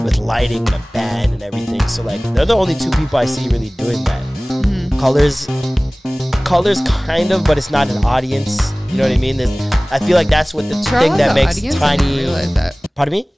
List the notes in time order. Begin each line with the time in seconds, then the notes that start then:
0.11 A#1, kick, closed hi-hat
0.39 A#2, kick, open hi-hat
0.54 A#2, closed hi-hat
0.67 A#1, kick, clap, closed hi-hat
0.82 closed hi-hat
0.95 A#2, open hi-hat
1.11 A#2, closed hi-hat
1.24 A#1, kick, closed hi-hat
1.40 closed hi-hat
1.52 A#2, open hi-hat
1.67 A#2, closed hi-hat
1.80 A#1, kick, clap, closed hi-hat
2.09 A#2, open hi-hat
2.24 A#2, closed hi-hat
2.37 C2, kick, closed hi-hat, tambourine
2.52 tambourine
2.65 C3, open hi-hat
2.80 C3, closed hi-hat, tambourine
2.93 C2, kick, clap, closed hi-hat
3.08 tambourine
3.22 C3, open hi-hat
3.37 C3, closed hi-hat, tambourine
3.50 C2, kick, closed hi-hat, tambourine
3.64 closed hi-hat, tambourine
3.79 C3, open hi-hat
3.93 C3, closed hi-hat, tambourine
4.06 C2, kick, clap, closed hi-hat
4.23 tambourine
4.35 C3, open hi-hat
4.49 C3, closed hi-hat, tambourine
4.64 C2, kick, closed hi-hat, tambourine
4.79 tambourine
4.92 C3, kick, open hi-hat
5.06 C3, closed hi-hat, tambourine
5.20 C2, kick, clap, closed hi-hat, tambourine
5.35 tambourine
5.48 C3, open hi-hat
5.63 C3, closed hi-hat, tambourine
5.77 C2, kick, closed hi-hat, tambourine
5.92 closed hi-hat, tambourine
6.05 C3, open hi-hat
6.19 C3, closed hi-hat, tambourine
6.34 C2, kick, clap, closed hi-hat
6.49 tambourine
6.61 C3, open hi-hat
6.76 C3, closed hi-hat, tambourine
6.89 G#1, kick, closed hi-hat, tambourine
7.05 tambourine
7.18 G#2, open hi-hat
7.32 G#2, closed hi-hat, tambourine
7.46 G#1, kick, clap, closed hi-hat
7.62 tambourine
7.75 G#2, open hi-hat
7.89 G#2, closed hi-hat, tambourine
8.03 G#1, kick, closed hi-hat, tambourine
8.18 closed hi-hat, tambourine
8.31 G#2, open hi-hat
8.46 G#2, closed hi-hat, tambourine
8.60 G#1, kick, clap, closed hi-hat, tambourine
8.76 tambourine
8.88 G#2, open hi-hat
9.02 G#2, closed hi-hat, tambourine
9.16 G#1, kick, closed hi-hat, tambourine
9.32 closed hi-hat, tambourine
9.45 G#2, kick, open hi-hat
9.59 G#2, closed hi-hat, tambourine
9.73 G#1, kick, clap, closed hi-hat, tambourine
9.88 closed hi-hat, tambourine
10.01 G#2, open hi-hat
10.16 G#2, closed hi-hat, tambourine
10.29 G#1, kick, closed hi-hat
10.45 closed hi-hat, tambourine
10.58 G#2, open hi-hat
10.72 G#2, closed hi-hat, tambourine
10.86 G#1, clap, closed hi-hat, tambourine
11.00 closed hi-hat, tambourine
11.14 G#2, open hi-hat
11.29 G#2, closed hi-hat, tambourine
11.42 F1, kick, closed hi-hat, tambourine
11.58 tambourine
11.70 F2, open hi-hat
11.85 F2, closed hi-hat, tambourine
11.99 F1, kick, clap, closed hi-hat
12.14 tambourine
12.27 F2, open hi-hat
12.42 F2, closed hi-hat, tambourine
12.56 F1, kick, closed hi-hat
12.71 closed hi-hat, tambourine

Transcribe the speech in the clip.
with lighting and a band and everything. So like they're the only two people I see really doing that. Mm-hmm. Colors colors kind of but it's not an audience. You know what I mean? There's I feel like that's what the thing that makes audience? I tiny didn't realize that. Pardon me?